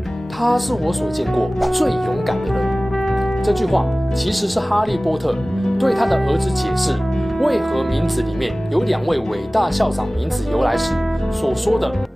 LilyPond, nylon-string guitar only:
\new Staff \with { instrumentName = "Nylon-string guitar" } { \time 4/4 \key g \major \tempo 4 = 100 << { <g bes ees'>8 r16 <g bes ees'>8 <g bes ees'>8. <fis a dis'>16 r16 <fis a dis'>8. <fis a dis'>8 <g d' e'>16~ | <g d' e'>16 <g d' e'>8. <g d' e'>16 r16 <g d' e'>16 r16 <b e' a'>8 r16 <b e' a'>8. <b e' a'>16 r16 | <g b e'>8 r16 <g b e'>8 <g b e'>8 <g c' e'>8. <g c' e'>8 r16 <g c' e'>8 <fis a e'>16~ | <fis a e'>8. <fis a e'>8 <fis a e'>8 <fis a e'>16 <fis a e'>16 r16 <fis a e'>8. <fis a e'>8 <b d' a'>16~ |
<b d' a'>8 <b d' a'>8. <b d' a'>8 <g b e'>8. <g b e'>8. <g b e'>8 <g c' d'>16 | } \\ { ees4 bes,4 b,4 fis,4 | b,4 b,4 c4 c4 | b,4 b,4 c4 g,4 | d4 a,4 d4 a,4 |
g4 d4 e4 b,4 | } >> }